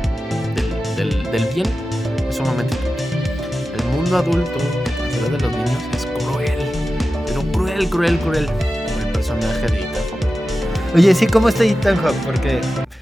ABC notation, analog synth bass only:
X:1
M:4/4
L:1/16
Q:1/4=112
K:Dmix
V:1 name="Analog synth bass" clef=bass
A,,, z A,, A,, A,,,2 A,, A,, A,,, z A,, z A,,, z A,, A,, | C,, z C, C, C,,2 C, C, C,, z C, z C,,2 C, C, | B,,, z B,, B,, B,,,2 B,, B,, B,,, z B,, z B,,, z B,, B,, | D,, z D,,, D,,, D,,2 D,,, D,,, D,, z D,,, z D,,2 D,,, D,,, |
D,, z D,,, D,,, D,,2 D,,, D,,, D,, z D,,, z D,, z D,,, D,,, | C,, z C, C, C,,2 C, C, C,, z C, z C,,2 C, C, |]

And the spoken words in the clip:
del, del, del bien, es sumamente tonto. El mundo adulto que transgrede a los niños es cruel, pero cruel, cruel, cruel, como el personaje de Ethan Hawke. Oye, sí, ¿cómo está Ethan Hawke? Porque